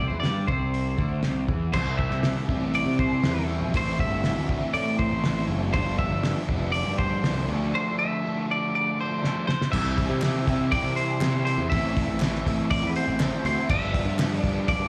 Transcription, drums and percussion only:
0.23 snare, open hi-hat
0.48 kick
0.74 open hi-hat
0.99 kick
1.23 snare, open hi-hat
1.49 kick
1.73 kick, crash
1.99 kick
2.11 snare
2.23 snare, open hi-hat
2.49 kick
2.74 open hi-hat
2.99 kick
3.24 snare, open hi-hat
3.74 kick, open hi-hat
3.99 kick
4.24 snare, open hi-hat
4.49 kick
4.75 open hi-hat
4.99 kick
5.24 snare, open hi-hat
5.74 kick, open hi-hat
5.99 kick
6.24 snare, open hi-hat
6.49 kick
6.74 open hi-hat
6.99 kick
7.24 snare, open hi-hat
9.24 snare
9.49 snare
9.62 snare
9.73 kick, crash
9.98 kick, open hi-hat
10.21 snare, clap, open hi-hat
10.47 kick, open hi-hat
10.72 kick, open hi-hat
10.97 open hi-hat
11.21 snare, clap, open hi-hat
11.47 open hi-hat
11.72 kick, open hi-hat
11.97 kick, open hi-hat
12.20 snare, clap, open hi-hat
12.34 snare
12.46 kick, open hi-hat
12.71 kick, open hi-hat
12.96 open hi-hat
13.20 snare, clap, open hi-hat
13.45 open hi-hat
13.69 kick, crash
13.94 kick, open hi-hat
14.19 snare, clap, open hi-hat
14.44 kick, open hi-hat
14.68 kick, open hi-hat

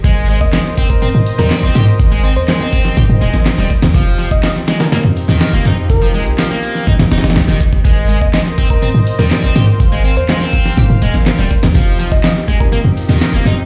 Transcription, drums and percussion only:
0.04 kick, closed hi-hat, shaker
0.17 shaker
0.28 closed hi-hat, open hi-hat
0.41 kick, shaker
0.53 snare, clap, closed hi-hat, shaker
0.65 snare, shaker
0.77 kick, closed hi-hat, open hi-hat
0.90 kick, shaker
1.02 closed hi-hat, shaker
1.14 shaker
1.26 open hi-hat
1.38 snare, shaker
1.51 snare, clap, closed hi-hat, shaker
1.63 closed hi-hat, shaker
1.75 snare, closed hi-hat, open hi-hat
1.87 shaker
2.00 kick, closed hi-hat, shaker
2.12 shaker
2.24 closed hi-hat, open hi-hat
2.36 closed hi-hat, shaker
2.48 snare, clap, closed hi-hat, shaker
2.60 snare, shaker
2.73 kick, closed hi-hat, open hi-hat
2.85 snare, shaker
2.97 kick, closed hi-hat, shaker
3.09 shaker
3.21 closed hi-hat, open hi-hat
3.34 snare, shaker
3.46 snare, clap, closed hi-hat, shaker
3.58 snare, shaker
3.70 kick, closed hi-hat, open hi-hat
3.82 snare, closed hi-hat, shaker
3.95 kick, closed hi-hat, shaker
4.07 shaker
4.19 closed hi-hat, open hi-hat
4.31 kick, shaker
4.43 snare, clap, closed hi-hat, shaker
4.56 snare, shaker
4.68 snare, closed hi-hat, open hi-hat
4.80 snare, closed hi-hat, shaker
4.92 snare, closed hi-hat, shaker
5.04 shaker
5.16 open hi-hat
5.29 snare, shaker
5.41 snare, clap, closed hi-hat, shaker
5.53 closed hi-hat, shaker
5.65 snare, closed hi-hat, open hi-hat
5.77 shaker
5.89 kick, closed hi-hat, shaker
6.02 shaker
6.14 closed hi-hat, open hi-hat
6.26 closed hi-hat, shaker
6.38 snare, clap, closed hi-hat, shaker
6.50 snare, shaker
6.63 closed hi-hat, open hi-hat
6.75 snare, shaker
6.87 kick, closed hi-hat, shaker
6.99 snare, closed hi-hat, shaker
7.12 snare, closed hi-hat, open hi-hat
7.18 snare, closed hi-hat
7.24 snare, closed hi-hat, shaker
7.30 snare, closed hi-hat
7.36 snare, clap, closed hi-hat, shaker
7.48 snare, shaker
7.60 kick, closed hi-hat, open hi-hat
7.73 kick, shaker
7.85 kick, closed hi-hat, shaker
7.97 shaker
8.09 closed hi-hat, open hi-hat
8.21 kick, shaker
8.34 snare, clap, closed hi-hat, shaker
8.46 snare, shaker
8.58 kick, closed hi-hat, open hi-hat
8.70 kick, shaker
8.82 closed hi-hat, shaker
8.95 shaker
9.07 open hi-hat
9.19 snare, shaker
9.31 snare, clap, closed hi-hat, shaker
9.43 closed hi-hat, shaker
9.55 snare, closed hi-hat, open hi-hat
9.68 shaker
9.80 kick, closed hi-hat, shaker
9.92 shaker
10.04 closed hi-hat, open hi-hat
10.17 closed hi-hat, shaker
10.29 snare, clap, closed hi-hat, shaker
10.41 snare, shaker
10.53 kick, closed hi-hat, open hi-hat
10.65 snare, shaker
10.78 kick, closed hi-hat, shaker
10.90 shaker
11.02 closed hi-hat, open hi-hat
11.14 snare, shaker
11.26 snare, clap, closed hi-hat, shaker
11.39 snare, shaker
11.51 kick, closed hi-hat, open hi-hat
11.63 snare, closed hi-hat, shaker
11.75 kick, closed hi-hat, shaker
11.87 shaker
11.99 closed hi-hat, open hi-hat
12.11 kick, shaker
12.24 snare, clap, closed hi-hat, shaker
12.36 snare, shaker
12.48 kick, closed hi-hat, open hi-hat
12.60 kick, shaker
12.73 closed hi-hat, shaker
12.85 shaker
12.97 open hi-hat
13.09 snare, shaker
13.21 snare, clap, closed hi-hat, shaker
13.34 closed hi-hat, shaker
13.46 snare, closed hi-hat, open hi-hat
13.58 shaker

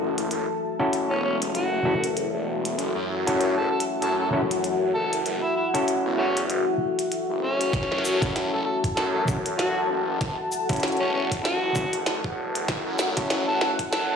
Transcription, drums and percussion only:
0.18 closed hi-hat
0.31 closed hi-hat
0.93 closed hi-hat
1.42 closed hi-hat
1.55 closed hi-hat
2.04 closed hi-hat
2.17 closed hi-hat
2.65 closed hi-hat
2.79 closed hi-hat
3.27 closed hi-hat
3.41 closed hi-hat
3.80 closed hi-hat
4.02 closed hi-hat
4.51 closed hi-hat
4.64 closed hi-hat
5.13 closed hi-hat
5.26 closed hi-hat
5.75 closed hi-hat
5.88 closed hi-hat
6.37 closed hi-hat
6.50 closed hi-hat
6.99 closed hi-hat
7.12 closed hi-hat
7.61 closed hi-hat
7.73 kick, snare, closed hi-hat
7.83 snare
7.92 snare
7.98 snare
8.05 shaker
8.22 kick, closed hi-hat
8.36 snare, closed hi-hat
8.84 kick, closed hi-hat
8.97 snare, closed hi-hat
9.28 kick, shaker
9.46 closed hi-hat
9.59 snare, closed hi-hat
10.21 kick, snare, closed hi-hat
10.52 shaker
10.69 kick, closed hi-hat
10.73 closed hi-hat
10.76 closed hi-hat
10.80 snare, closed hi-hat
10.83 closed hi-hat
10.88 closed hi-hat
10.92 closed hi-hat
10.97 closed hi-hat
11.32 kick, closed hi-hat
11.45 snare, closed hi-hat
11.76 kick, shaker
11.93 closed hi-hat
12.06 snare, closed hi-hat
12.24 kick
12.55 closed hi-hat
12.68 kick, snare, closed hi-hat
12.99 snare, shaker
13.17 kick, closed hi-hat
13.30 snare, closed hi-hat
13.61 snare
13.79 kick, closed hi-hat
13.93 snare, closed hi-hat

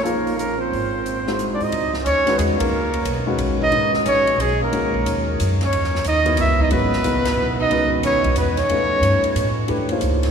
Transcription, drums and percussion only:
0.05 closed hi-hat
0.27 open hi-hat
0.39 closed hi-hat
0.73 open hi-hat
1.06 closed hi-hat
1.27 snare
1.39 closed hi-hat
1.60 open hi-hat
1.72 ride
1.94 snare
2.06 hi-hat pedal, ride
2.27 snare, ride
2.39 hi-hat pedal, ride
2.60 kick, ride
2.94 ride
3.05 hi-hat pedal, ride
3.38 ride
3.72 ride
3.94 snare
4.06 hi-hat pedal, ride
4.27 ride
4.40 hi-hat pedal, ride
4.73 ride
4.94 kick
5.06 hi-hat pedal, ride
5.40 hi-hat pedal, ride
5.61 snare, ride
5.73 ride
5.84 snare
5.95 snare
6.04 hi-hat pedal, ride
6.26 ride
6.37 hi-hat pedal, ride
6.59 kick
6.71 ride
6.93 snare
7.04 hi-hat pedal, ride
7.25 snare, ride
7.71 ride
8.03 hi-hat pedal, ride
8.24 kick, ride
8.36 hi-hat pedal, ride
8.57 snare, ride
8.69 ride
9.03 hi-hat pedal, ride
9.24 ride
9.36 hi-hat pedal, ride
9.68 ride
9.89 ride
10.01 hi-hat pedal, ride
10.23 snare, ride

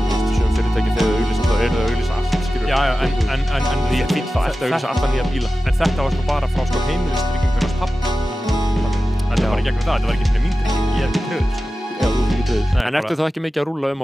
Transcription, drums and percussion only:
0.11 ride
0.38 kick
0.56 ride
0.99 snare, ride
1.44 kick, ride
1.71 snare
1.88 ride
2.32 snare, ride
2.76 ride
3.04 snare
3.20 kick, ride
3.47 ride
3.65 ride
3.92 snare
4.09 snare, ride
4.35 kick
4.54 ride
4.97 kick, ride
5.25 snare
5.41 open hi-hat
5.67 kick
5.85 snare, ride
6.12 snare
6.29 ride
6.56 snare
6.73 ride
7.17 ride
7.43 kick
7.61 snare, ride
7.87 ride
8.05 ride
8.49 kick, ride
8.76 snare
8.93 ride
9.37 snare, ride
9.81 ride
10.09 snare
10.25 kick, ride
10.52 ride
10.70 ride
10.97 snare
11.14 snare, ride
11.40 kick
11.58 ride
12.02 kick, ride
12.30 snare
12.46 open hi-hat
12.73 kick

